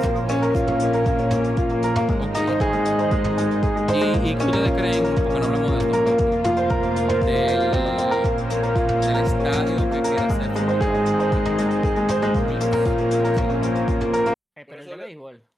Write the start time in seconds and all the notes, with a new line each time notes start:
Already playing: F3
0.03 A#1 A#3 C#4, kick, closed hi-hat, mid tom
0.15 closed hi-hat
0.28 C#4, closed hi-hat
0.42 A#4, closed hi-hat
0.55 F4, kick, closed hi-hat
0.67 A#3, closed hi-hat, mid tom
0.80 closed hi-hat
0.93 A#4, closed hi-hat
1.06 A#3, kick, closed hi-hat
1.18 C#4, closed hi-hat
1.31 A#3, closed hi-hat, mid tom
1.44 closed hi-hat
1.57 F4, kick, closed hi-hat
1.69 A#3, closed hi-hat
1.82 A#4, closed hi-hat
1.96 A#3, closed hi-hat, mid tom
2.08 G#1 D#3 G#3 D#4, kick, closed hi-hat
2.21 closed hi-hat
2.34 D#4, closed hi-hat
2.47 C5, closed hi-hat
2.60 G#4, kick, closed hi-hat, mid tom
2.73 G#3, closed hi-hat
2.85 closed hi-hat
2.99 C5, closed hi-hat
3.11 G#3, kick, closed hi-hat
3.24 D#4, closed hi-hat, mid tom
3.37 G#3, closed hi-hat
3.51 closed hi-hat
3.63 G#4, kick, closed hi-hat
3.76 G#3, closed hi-hat
3.88 C5, closed hi-hat, mid tom
4.01 G#3, closed hi-hat
4.14 A#1 F3 A#3 C#4, kick, closed hi-hat
4.27 closed hi-hat
4.39 C#4, closed hi-hat
4.53 A#4, closed hi-hat, mid tom
4.66 F4, kick, closed hi-hat
4.78 A#3, closed hi-hat
4.92 closed hi-hat
5.04 A#4, closed hi-hat
5.16 A#3, kick, closed hi-hat, mid tom
5.29 C#4, closed hi-hat
5.42 A#3, closed hi-hat
5.55 closed hi-hat
5.68 F4, kick, closed hi-hat
5.80 A#3, closed hi-hat, mid tom
5.93 A#4, closed hi-hat
6.06 A#3, closed hi-hat
6.18 F1 A#3 F4, kick, closed hi-hat
6.32 closed hi-hat
6.44 F4, closed hi-hat, mid tom
6.57 C5, closed hi-hat
6.69 A#4, kick, closed hi-hat
6.83 A#3, closed hi-hat
6.96 closed hi-hat
7.09 C5, closed hi-hat, mid tom
7.22 A#3, kick, closed hi-hat
7.34 F4, closed hi-hat
7.47 C5, closed hi-hat
7.60 closed hi-hat
7.73 C4, kick, closed hi-hat, mid tom
7.86 C4, closed hi-hat
7.98 C4, closed hi-hat
8.11 A#4, closed hi-hat
8.24 A#1 A#3 C4 C#4, kick, closed hi-hat, mid tom
8.38 closed hi-hat
8.50 A#3, closed hi-hat
8.63 A#4, closed hi-hat
8.75 F4, kick, closed hi-hat
8.88 A#3, closed hi-hat, mid tom
9.02 closed hi-hat
9.14 A#4, closed hi-hat
9.27 A#3, kick, closed hi-hat
9.40 C#4, closed hi-hat
9.52 A#3, closed hi-hat, mid tom
9.66 closed hi-hat
9.78 F4, kick, closed hi-hat
9.91 A#3, closed hi-hat
10.04 A#4, closed hi-hat
10.17 A#3, closed hi-hat, mid tom
10.29 G#1 D#3 G#3 D#4, kick, closed hi-hat
10.43 closed hi-hat
10.55 G#3, closed hi-hat
10.68 C5, closed hi-hat
10.80 G#4, kick, closed hi-hat, mid tom
10.94 G#3, closed hi-hat
11.06 closed hi-hat
11.19 C5, closed hi-hat
11.32 G#3, kick, closed hi-hat
11.45 D#4, closed hi-hat, mid tom
11.58 G#3, closed hi-hat
11.71 closed hi-hat
11.83 G#4, kick, closed hi-hat
11.96 G#3, closed hi-hat
12.09 C5, closed hi-hat, mid tom
12.22 G#3, closed hi-hat
12.33 A#1 F3 A#3 C#4, kick, closed hi-hat
12.48 closed hi-hat
12.60 A#3, closed hi-hat
12.72 A#4, closed hi-hat, mid tom
12.85 F4, kick, closed hi-hat
12.98 A#3, closed hi-hat
13.11 closed hi-hat
13.24 A#4, closed hi-hat
13.37 A#3, kick, closed hi-hat, mid tom
13.50 C#4, closed hi-hat
13.62 A#3, closed hi-hat
13.75 closed hi-hat
13.88 F4, kick, closed hi-hat
14.00 A#3, closed hi-hat, mid tom
14.13 A#4, closed hi-hat
14.26 A#3, closed hi-hat